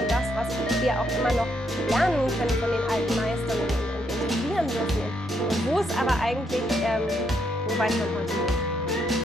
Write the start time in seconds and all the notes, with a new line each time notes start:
0.00 G4 A4
0.09 C2 C3 G3 E5, kick, snare, closed hi-hat
0.48 C3 G3 E4 A#4, snare, closed hi-hat
0.58 D4 E4 A#4
0.67 A#1 D#5, closed hi-hat
0.71 C3 A3, snare
1.05 E4 A#4 D#5, closed hi-hat
1.09 C3 G3, snare
1.19 D4 E4 A#4
1.26 G1 C3 G3 C5, kick, closed hi-hat
1.31 snare
1.68 C3 G3 E4 A#4, snare, closed hi-hat
1.77 D4 E4 A#4
1.88 A1 C3 A3 C5, snare, closed hi-hat
2.26 C3 G3 E4 G4 A#4, snare, closed hi-hat
2.39 D4 E4 A#4
2.49 G1 C3 G3 A#4, kick, snare, closed hi-hat
2.88 C3 G3 E4 A#4, snare, closed hi-hat
2.97 D4 E4 A#4
3.08 A#1 C3 A3, snare, closed hi-hat
3.48 C3 G3 E4 A#4, snare, closed hi-hat
3.59 D4 E4 A#4
3.69 C2 C3 G3, kick, snare, closed hi-hat
4.08 C3 G3 E4 A#4, snare, closed hi-hat
4.19 D4 E4 A#4
4.28 E2 C3 A3, snare, closed hi-hat
4.68 C3 G3 E4 A#4, snare, closed hi-hat
4.79 D4 E4 A#4
4.89 G2 D3, kick, snare, closed hi-hat
5.29 G2 D3 F4 A4, snare, closed hi-hat
5.38 B3 F4 A4
5.49 F2 G2 E3, snare, closed hi-hat
5.87 G2 D3 F4 A4, snare, closed hi-hat
5.99 B3 F4 A4
6.09 E2 G2 D3, kick, snare, closed hi-hat
6.49 G2 D3 F4 A4, snare, closed hi-hat
6.59 B3 F4 A4
6.69 D2 G2 E3 D5, snare, closed hi-hat
7.07 G2 D3 F4 A4 D5, snare, closed hi-hat
7.17 B3 F4 A4
7.29 G2 D3 B4, kick, snare, closed hi-hat
7.66 G2 D3 F4 A4 A#4, snare, closed hi-hat
7.76 B3 F4 A4
7.88 F2 G2 E3, snare, closed hi-hat
8.26 G2 D3 F4 A4, snare, closed hi-hat
8.31 B4
8.36 B3 F4 A4
8.48 E2 G2 D3, kick, snare, closed hi-hat
8.85 G2 D3 F4 A4 B4, closed hi-hat
8.90 snare
8.95 B3 F4 A4
9.07 D2 G2 E3, snare, closed hi-hat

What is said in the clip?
und das, was wir auch immer noch lernen können von den alten Meistern und, und, und integrieren dürfen. Und, und wo ist aber eigentlich, ähm, wo weiß man heute mehr?